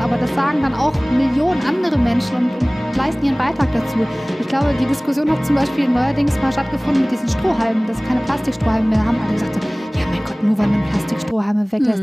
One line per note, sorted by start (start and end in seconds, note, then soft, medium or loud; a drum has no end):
0.00 0.24 C2 loud
0.00 0.88 D#3 loud
0.00 0.88 F3 medium
0.00 0.88 A3 medium
0.00 0.88 C4 medium
0.00 0.88 D#4 loud
0.27 snare loud
0.27 closed hi-hat medium
0.61 0.91 A1 medium
0.94 1.54 A#1 loud
0.94 1.43 F#3 medium
0.94 1.43 G#3 medium
0.94 1.44 A#3 loud
0.94 1.44 C4 medium
0.94 1.44 D#4 loud
0.94 kick loud
0.94 closed hi-hat medium
1.47 1.91 F#3 medium
1.47 1.91 G#3 medium
1.47 1.91 A#3 medium
1.47 1.91 C4 medium
1.47 1.91 D#4 loud
1.61 snare loud
1.61 closed hi-hat medium
1.94 2.24 G#1 medium
1.94 2.57 F#3 loud
1.94 2.57 G#3 medium
1.94 2.57 A#3 medium
1.94 2.57 C4 medium
1.94 2.58 D#4 loud
1.94 kick medium
2.27 closed hi-hat medium
2.49 snare soft
2.60 2.91 A#1 loud
2.60 3.23 F#3 loud
2.60 3.24 G#3 medium
2.60 3.24 A#3 medium
2.60 3.24 C4 medium
2.60 3.24 D#4 loud
2.60 kick loud
2.60 closed hi-hat soft
2.94 3.24 A#1 medium
2.94 snare loud
2.94 closed hi-hat medium
3.28 3.58 G#1 loud
3.28 3.59 F#3 medium
3.28 3.59 G#3 medium
3.28 3.59 A#3 medium
3.28 3.59 C4 medium
3.28 3.60 D#4 medium
3.61 4.21 A#1 loud
3.61 4.55 D#3 loud
3.61 4.55 F3 medium
3.61 4.55 A3 medium
3.61 4.55 C4 medium
3.61 4.55 D#4 loud
3.61 kick loud
3.61 closed hi-hat medium
4.28 snare loud
4.28 closed hi-hat medium
4.61 4.91 A1 medium
4.61 5.10 D#3 loud
4.61 5.10 F3 medium
4.61 5.10 A3 medium
4.61 5.10 C4 medium
4.61 5.10 D#4 loud
4.61 kick medium
4.61 closed hi-hat soft
4.94 closed hi-hat medium
5.27 5.57 C2 medium
5.27 6.21 D#3 loud
5.27 6.21 F3 medium
5.27 6.21 A3 medium
5.27 6.21 C4 medium
5.27 6.21 D#4 loud
5.60 snare loud
5.60 closed hi-hat medium
5.95 6.24 A1 medium
6.28 6.87 A#1 loud
6.28 6.77 F#3 medium
6.28 6.77 G#3 medium
6.28 6.77 A#3 loud
6.28 6.77 C4 medium
6.28 6.77 D#4 loud
6.28 kick loud
6.28 closed hi-hat medium
6.81 7.24 F#3 medium
6.81 7.24 G#3 medium
6.81 7.24 A#3 medium
6.81 7.24 C4 medium
6.81 7.24 D#4 loud
6.95 snare loud
6.95 closed hi-hat medium
7.28 7.58 G#1 medium
7.28 7.91 F#3 loud
7.28 7.91 G#3 medium
7.28 7.91 A#3 medium
7.28 7.91 C4 medium
7.28 7.91 D#4 loud
7.28 kick medium
7.28 closed hi-hat soft
7.60 closed hi-hat medium
7.94 8.24 A#1 loud
7.94 8.57 F#3 loud
7.94 8.57 G#3 medium
7.94 8.57 A#3 medium
7.94 8.57 C4 medium
7.94 8.57 D#4 loud
8.27 8.58 A#1 medium
8.27 snare loud
8.27 closed hi-hat medium
8.61 8.91 G#1 loud
8.61 8.93 F#3 medium
8.61 8.93 G#3 medium
8.61 8.93 A#3 medium
8.61 8.93 C4 medium
8.61 8.93 D#4 medium
8.61 kick medium
8.94 9.54 A#1 loud
8.94 9.88 D#3 loud
8.94 9.88 F3 medium
8.94 9.88 A3 medium
8.94 9.88 C4 medium
8.94 9.89 D#4 loud
8.94 kick loud
8.94 closed hi-hat medium
9.61 snare loud
9.61 closed hi-hat medium
9.94 10.24 A1 medium
9.94 10.43 D#3 loud
9.94 10.43 F3 medium
9.94 10.43 A3 medium
9.94 10.43 C4 medium
9.94 10.43 D#4 loud
9.94 kick medium
9.94 closed hi-hat soft
10.27 closed hi-hat medium
10.60 10.91 C2 loud
10.60 11.31 D#3 loud
10.60 11.31 F3 medium
10.60 11.31 A3 medium
10.60 11.31 C4 medium
10.60 11.31 D#4 loud
10.94 snare loud
10.94 closed hi-hat medium
11.28 11.31 A1 medium